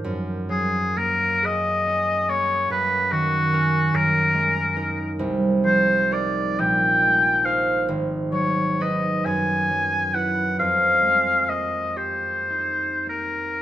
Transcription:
X:1
M:6/8
L:1/8
Q:3/8=45
K:Gblyd
V:1 name="Oboe"
z A B e2 d | _c G2 B3 | [K:Fm] z c =d g2 f | z d e a2 _g |
f2 e c2 B |]
V:2 name="Harp"
[G,,B] G, B, A D B, | G,, E, [DB] G,, A, [EB] | [K:Fm] C,, F, [EB] B,,, A, [Ec] | A,,, _G, [E_c] _G,, G, [_Fc] |
F,, A, B, G E B, |]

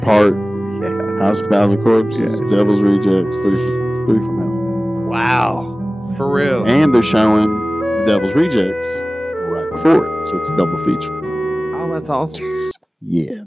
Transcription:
X:1
M:4/4
L:1/8
Q:1/4=78
K:Em
V:1 name="Clarinet"
G2 A2 G2 F2 | F2 E4 z F | [K:E] G3 c B3 A | G4 F2 z F |]
V:2 name="Harp"
(3[G,,B,E] G, E (3B, A, B, (3A,, C E (3B,, B, [B,^D] | (3E,, B,, B, (3G, F, G, (3E,, B,, B, (3G, F, G, | [K:E] E,,2 [B,E]2 E,,2 [CF]2 | D,,2 D,2 [A,B,F]4 |]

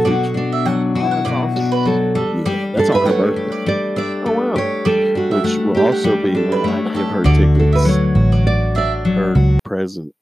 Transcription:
X:1
M:4/4
L:1/16
Q:"Swing 16ths" 1/4=100
K:Glyd
V:1 name="Mandolin"
d z2 e f z2 f d z2 B z2 A z | d z2 e f z2 d2 z e z4 z | d z2 e f z2 f d z2 B z2 A z | d z2 e f z2 d2 z e z4 z |]
V:2 name="Nylon-string guitar"
F2 D4 E4 F2 A3 z | z2 A B c4 d2 d4 c2 | A2 F4 G4 A2 c3 z | z2 A B c4 d2 d4 z2 |]
V:3 name="Steel-string acoustic guitar"
[B,,F,DF]2 D2 F,2 F2 B,,2 D2 F,2 G,2 | [G,G]2 D2 A,2 G2 G,2 D2 A,2 G2 | G,2 D2 A,2 G2 G,2 D2 A,2 G2 | [D,F]2 D2 F,2 F4 D2 F,2 F2 |]
V:4 name="Picked electric bass" clef=bass
z16 | z16 | z16 | D,,6 A,,,8 C,,2 |]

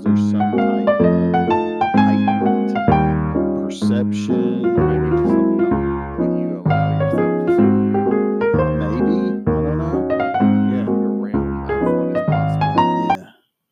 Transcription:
X:1
M:4/4
L:1/16
Q:"Swing" 1/4=128
K:Abmix
V:1 name="Upright piano"
z2 g2 f2 =d2 e2 g2 =a2 =g2 | a2 =g2 _g2 f2 =g2 z6 | z6 F2 G2 F2 _F2 =F2- | F2 z6 f2 d2 A2 F2 |
G2 =G2 A2 B2 c6 z2 | z4 z e f g4 z4 z | z2 A2 _c2 e2 f2 a2 b2 =g2 |]
V:2 name="Upright piano"
A,,4 [A,B,CG]2 z2 [F,,=A,]4 [A,EF]2 z2 | [A,,C]4 [A,B,CG]2 z2 [E,,=G,]4 [G,DEF]2 z2 | A,,4 [G,A,B,C]2 z2 E,,4 [G,A,B,C]2 z2 | D,,4 [F,_CDE]2 z2 A,,,4 [F,CDE]2 z2 |
[A,,C]4 [A,B,CG]2 z2 E,,4 [A,B,CG]2 z2 | [E,,E,]4 [DEG]2 z2 [A,,C]4 [A,B,CG]2 z2 | D,,4 [F,_CDE]2 z2 A,,,4 [F,CDE]2 z2 |]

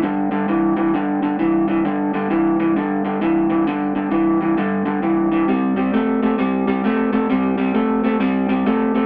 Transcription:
X:1
M:4/4
L:1/8
Q:"Swing" 1/4=132
K:Cdor
V:1 name="Clean electric guitar" clef=bass
[G,,D,] [G,,D,] [G,,=E,] [G,,E,] [G,,D,] [G,,D,] [G,,E,] [G,,E,] | [G,,D,] [G,,D,] [G,,=E,] [G,,E,] [G,,D,] [G,,D,] [G,,E,] [G,,E,] | [G,,D,] [G,,D,] [G,,=E,] [G,,E,] [G,,D,] [G,,D,] [G,,E,] [G,,E,] | [C,G,] [C,G,] [C,A,] [C,A,] [C,G,] [C,G,] [C,A,] [C,A,] |
[C,G,] [C,G,] [C,A,] [C,A,] [C,G,] [C,G,] [C,A,] [C,A,] |]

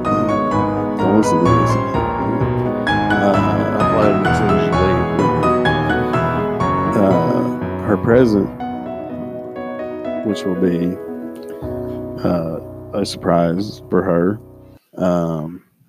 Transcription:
X:1
M:3/4
L:1/16
Q:1/4=124
K:B
V:1 name="Grand piano"
[dd']2 [cc']2 [Bgb]4 [Aa]2 [Bb]2 | [_d_d']2 [=c=c']2 [_B=g_b]6 z2 | [gg']2 [ff']2 [ebe']4 [dd']2 [ee']2 | [ff']2 [ee']2 [cgc']4 [Bb]2 [dd']2 |
[gg']2 [ff']2 [ebe']4 [cac']4 | [Bfb]8 z4 | f2 e2 d4 c2 d2 | e2 c2 B6 z2 |
[B,,,F,,F,B,DFd]12- | [B,,,F,,F,B,DFd]12 |]
V:2 name="Grand piano"
[G,,,G,,]2 [G,B,D]2 [G,,,G,,]2 [G,B,D]2 [G,,,G,,]2 [G,B,D]2 | [_B,,,_B,,]2 [=G,_D]2 [B,,,B,,]2 [G,D]2 [=B,,,=B,,]2 [^G,B,^D]2 | [G,,,G,,]2 [G,B,E]2 [G,,,G,,]2 [G,B,E]2 [F,,,F,,]2 [D,A,F]2 | [E,,,E,,]2 [E,G,G]2 [E,,,E,,]2 [E,G,G]2 [D,,,D,,]2 [F,B,F]2 |
[D,,,D,,]2 [=A,B,F]2 [E,,,E,,]2 [G,B,G]2 [F,,,F,,]2 [F,^A,E]2 | [B,,B,D]4 F,,4 B,,,4 | B, D F D B, F D F B, D F D | B, E G E B, G E G B, E G E |
z12 | z12 |]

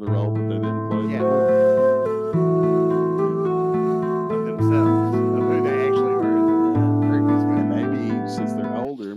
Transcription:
X:1
M:4/4
L:1/16
Q:1/4=54
K:Ador
V:1 name="Alto flute"
z4 c3 A F3 G F3 A | E2 F2 G2 E2 D6 z2 |]
V:2 name="Harp"
A,, A, C A, F A, C A, E, A, C A, F A, C A, | A,, B, A, B, G B, A, B, A,, A, B, A, G B, A, B, |]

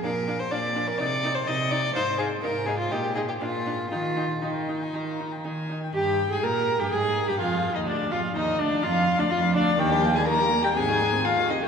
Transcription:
X:1
M:4/4
L:1/16
Q:1/4=125
K:Eb
V:1 name="Violin"
f2 f2 f2 f2 e2 e2 e2 e2 | f2 f2 f2 f2 e2 e2 f2 f2 | g2 g2 g3 a b3 g a3 g | g3 a b3 g a3 g f3 e |
d2 f2 e2 d2 f3 d f2 d2 | g3 a b3 g a4 f2 e g |]
V:2 name="Violin"
B3 c d3 B d3 c e2 d2 | c2 A2 B2 A F G2 A G F4 | F4 E8- E2 z2 | G3 A B3 G A3 G F3 E |
D2 F2 E2 D2 F3 D F2 D2 | G3 A B3 G A4 F2 E G |]
V:3 name="Viola"
D2 D2 D2 D2 E2 E2 E2 E2 | E2 E2 E2 E2 E2 E2 D2 D2 | E2 E2 E2 E2 E2 E2 E2 E2 | G3 A B3 G A3 G F3 E |
D2 F2 E2 D2 F3 D F2 D2 | E, G, B, G, E, G, B, G, C, E, A, C A, E, C, E, |]
V:4 name="Cello" clef=bass
B,,4 B,,4 C,4 C,4 | A,,4 A,,4 B,,4 B,,4 | E,4 E,4 E,4 E,4 | G,,3 A,, B,,3 G,, A,,3 G,, F,,3 E,, |
D,,2 F,,2 E,,2 D,,2 F,,3 D,, F,,2 D,,2 | E,,4 z4 A,,4 z4 |]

